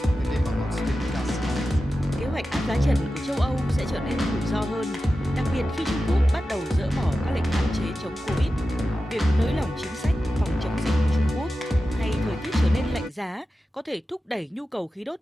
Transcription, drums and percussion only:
0.04 kick loud
0.04 closed hi-hat medium
0.25 closed hi-hat medium
0.36 kick medium
0.36 closed hi-hat soft
0.46 closed hi-hat medium
0.78 finger snap medium
0.78 closed hi-hat medium
0.87 snare medium
0.87 closed hi-hat medium
1.01 snare medium
1.08 closed hi-hat medium
1.15 snare medium
1.19 closed hi-hat soft
1.29 snare medium
1.29 closed hi-hat medium
1.43 snare loud
1.50 open hi-hat loud
1.57 snare loud
1.61 closed hi-hat medium
1.66 closed hi-hat medium
1.71 kick loud
1.71 closed hi-hat medium
1.91 closed hi-hat medium
2.03 closed hi-hat soft
2.12 closed hi-hat medium
2.44 finger snap medium
2.44 closed hi-hat medium
2.54 snare loud
2.54 clap medium
2.54 closed hi-hat medium
2.75 closed hi-hat medium
2.96 closed hi-hat medium
3.16 finger snap soft
3.16 open hi-hat loud
3.28 closed hi-hat soft
3.32 closed hi-hat medium
3.37 kick loud
3.37 closed hi-hat medium
3.58 closed hi-hat medium
3.69 kick medium
3.69 closed hi-hat soft
3.79 closed hi-hat medium
4.11 finger snap medium
4.11 closed hi-hat medium
4.20 snare loud
4.20 clap medium
4.20 closed hi-hat medium
4.41 closed hi-hat medium
4.62 closed hi-hat medium
4.83 open hi-hat medium
4.94 finger snap medium
4.94 closed hi-hat soft
4.99 closed hi-hat medium
5.04 kick loud
5.04 closed hi-hat medium
5.25 closed hi-hat medium
5.36 closed hi-hat soft
5.45 closed hi-hat medium
5.78 finger snap medium
5.78 closed hi-hat medium
5.87 snare loud
5.87 clap medium
5.87 closed hi-hat medium
6.08 closed hi-hat medium
6.29 closed hi-hat medium
6.50 finger snap medium
6.50 open hi-hat medium
6.61 closed hi-hat soft
6.66 closed hi-hat medium
6.71 kick loud
6.71 closed hi-hat medium
6.91 snare medium
6.91 closed hi-hat soft
7.03 kick medium
7.03 closed hi-hat soft
7.12 closed hi-hat medium
7.45 finger snap medium
7.45 closed hi-hat soft
7.54 snare loud
7.54 clap medium
7.54 closed hi-hat medium
7.75 closed hi-hat soft
7.96 closed hi-hat medium
8.16 open hi-hat medium
8.28 finger snap medium
8.28 closed hi-hat soft
8.32 closed hi-hat medium
8.37 kick loud
8.37 closed hi-hat medium
8.58 closed hi-hat soft
8.69 closed hi-hat soft
8.79 closed hi-hat medium
9.11 finger snap medium
9.11 closed hi-hat medium
9.21 snare loud
9.21 clap medium
9.21 closed hi-hat medium
9.42 closed hi-hat soft
9.62 closed hi-hat medium
9.83 finger snap medium
9.83 open hi-hat medium
9.95 closed hi-hat soft
9.99 closed hi-hat medium
10.04 kick loud
10.04 closed hi-hat medium
10.25 closed hi-hat soft
10.36 kick medium
10.36 closed hi-hat soft
10.46 closed hi-hat medium
10.78 finger snap medium
10.78 closed hi-hat medium
10.87 snare loud
10.87 clap medium
10.87 closed hi-hat medium
11.08 closed hi-hat medium
11.29 closed hi-hat medium
11.50 open hi-hat loud
11.61 finger snap medium
11.61 closed hi-hat medium
11.66 closed hi-hat medium
11.71 kick loud
11.71 closed hi-hat medium
11.91 closed hi-hat medium
12.03 closed hi-hat soft
12.12 closed hi-hat medium
12.45 finger snap medium
12.45 closed hi-hat medium
12.54 snare loud
12.54 clap medium
12.54 closed hi-hat medium
12.75 closed hi-hat medium
12.96 closed hi-hat medium

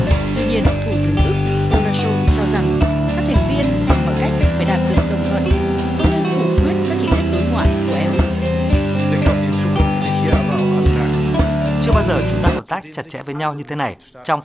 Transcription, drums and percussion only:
0.11 kick medium
0.11 crash medium
0.38 closed hi-hat medium
0.65 kick loud
0.65 snare loud
0.93 closed hi-hat medium
1.19 kick medium
1.46 closed hi-hat medium
1.73 kick medium
1.73 snare medium
2.01 closed hi-hat medium
2.28 kick loud
2.55 closed hi-hat medium
2.82 kick loud
2.82 snare loud
3.09 closed hi-hat medium
3.36 kick medium
3.63 closed hi-hat medium
3.90 kick medium
3.90 snare loud
4.16 closed hi-hat medium
4.43 kick loud
4.69 closed hi-hat medium
4.84 snare soft
4.97 kick loud
4.97 snare loud
5.24 closed hi-hat medium
5.51 kick medium
5.78 closed hi-hat medium
6.04 kick loud
6.04 snare loud
6.31 closed hi-hat medium
6.58 kick loud
6.85 closed hi-hat medium
7.11 kick loud
7.11 snare loud
7.38 closed hi-hat medium
7.65 kick medium
7.92 closed hi-hat medium
8.06 snare soft
8.19 kick loud
8.19 snare medium
8.45 closed hi-hat medium
8.73 kick loud
8.99 closed hi-hat medium
9.14 snare soft
9.26 kick loud
9.26 snare loud
9.53 closed hi-hat medium
9.80 kick medium
10.06 closed hi-hat medium
10.32 kick loud
10.32 snare loud
10.58 closed hi-hat medium
10.86 kick loud
11.13 closed hi-hat medium
11.39 kick loud
11.39 snare loud
11.65 closed hi-hat medium
11.93 kick loud
12.19 closed hi-hat medium
12.46 kick medium
12.46 snare loud

